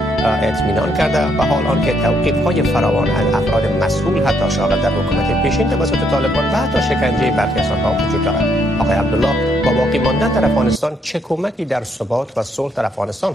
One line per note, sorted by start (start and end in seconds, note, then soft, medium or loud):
0.00 0.14 D2 medium
0.00 2.62 E3 medium
0.00 2.61 A3 medium
0.00 2.62 D4 medium
0.00 2.62 F#4 medium
0.00 0.17 A4 medium
0.00 0.22 E5 medium
0.18 0.55 D2 loud
0.18 1.00 A4 medium
0.18 1.04 F#5 loud
0.60 0.96 D2 loud
1.01 1.37 D2 loud
1.01 1.41 F#4 medium
1.01 1.86 E5 loud
1.42 1.78 D2 loud
1.42 1.83 E4 medium
1.83 2.19 A1 medium
1.83 2.63 D4 medium
1.83 2.46 D5 medium
2.24 2.60 F#1 loud
2.65 3.01 G1 loud
2.65 5.91 G3 medium
2.65 5.91 B3 medium
2.65 3.06 D4 medium
2.65 9.19 D4 medium
2.65 5.91 B4 medium
2.65 3.50 B4 loud
3.06 3.42 G1 loud
3.06 3.46 G4 medium
3.47 3.83 G1 loud
3.47 4.29 G4 medium
3.47 4.33 C#5 loud
3.88 4.24 G1 medium
4.29 4.65 G1 medium
4.29 4.70 F#4 medium
4.29 5.15 D5 loud
4.70 5.07 G1 loud
4.70 5.12 E4 medium
5.11 5.48 E1 loud
5.11 5.94 D4 medium
5.11 5.74 G5 loud
5.53 5.89 C#2 medium
5.94 6.30 D2 loud
5.94 9.19 F#3 medium
5.94 10.76 A3 medium
5.94 6.34 E4 loud
5.94 9.19 E4 medium
5.94 6.79 E5 loud
6.34 6.71 D2 loud
6.34 6.75 A4 medium
6.76 7.12 D2 loud
6.76 7.58 A4 medium
6.76 7.61 F#5 loud
7.17 7.53 D2 medium
7.58 7.94 D2 medium
7.58 7.99 F#4 medium
7.58 8.44 E5 loud
7.99 8.35 D2 medium
7.99 8.40 E4 medium
8.40 8.76 A1 loud
8.40 9.22 D4 medium
8.40 9.03 D5 medium
8.82 9.18 C#2 medium
9.22 9.59 D2 loud
9.22 10.76 E3 medium
9.22 10.76 D4 medium
9.22 9.63 E4 loud
9.22 10.76 E4 medium
9.22 10.07 B4 loud
9.64 10.00 D2 loud
9.64 10.03 A4 medium
10.04 10.41 D2 loud
10.04 10.76 A4 medium
10.04 10.49 C#5 medium
10.46 10.76 D2 loud
10.46 10.76 D5 loud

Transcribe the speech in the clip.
اطمینان کرده و حال آنکه توقیف های فراوان از افراد مسئول حتی شاغل در حکومت پیشین توسط طالبان و حتی شکنجه برخی از آنها وجود دارد؟ آقای عبدالله با باقی ماندن در افغانستان چه کمکی در ثبات و صلح در افغانستان